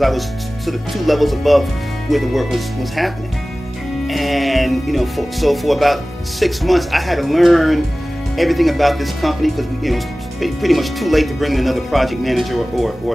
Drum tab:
CC |----------------|----------------|x---------------|----------------|
HH |x-xxx-x-xxx-x-x-|x-x-x-x-x-x-----|--xxx-x-x-x-x-x-|x-xxx-x-xxx-x-x-|
SD |----o-------o---|----o-------o---|----o-------oo--|----o-------o---|
T1 |----------------|-------------o--|----------------|----------------|
T2 |----------------|--------------o-|----------------|----------------|
FT |----------------|---------------o|----------------|----------------|
BD |o-----o-o-------|o-----o-o-o-----|o-----o-o-------|o-----o-o-o-----|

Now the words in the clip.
I was sort of two levels above where the work was was happening. And you know, for, so for about six months, I had to learn everything about this company because it was pretty much too late to bring in another project manager or, or, or,